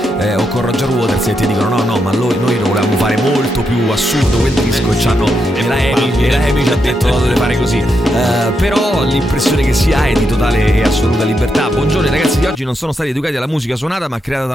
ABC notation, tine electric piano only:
X:1
M:4/4
L:1/16
Q:1/4=172
K:F#
V:1 name="Tine electric piano"
[F,A,Ge]8- [F,A,Ge]2 [F,A,EG]6 | [F,A,Ge]8- [F,A,Ge]2 [F,A,EG]6 | [F,A,Ge]8- [F,A,Ge]2 z [F,A,EG]4- [F,A,EG] | [F,A,EG]8- [F,A,EG]2 [F,A,EG]6 |
[F,A,EG]8- [F,A,EG]2 [F,A,EG]6 | [F,A,EG]8- [F,A,EG]2 [F,A,EG]6 | [F,A,EG]8- [F,A,EG]2 z [F,A,EG]4- [F,A,EG] | [F,D=EG]8- [F,DEG]2 [F,DEG]6 |
[F,=EGd]8- [F,EGd]2 [F,DEG]6 |]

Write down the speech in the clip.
eh, o con Roger Waters e ti dicono: no, no, ma noi, noi lo volevamo fare molto più assurdo quel disco. Eh, e, sì, c'hanno- e, la Amy, e la Amy ci ha detto: no, dovete fare così. Eh, però l'impressione che si ha è di totale e assoluta libertà. Buongiorno, i ragazzi di oggi non sono stati educati alla musica suonata, ma creata da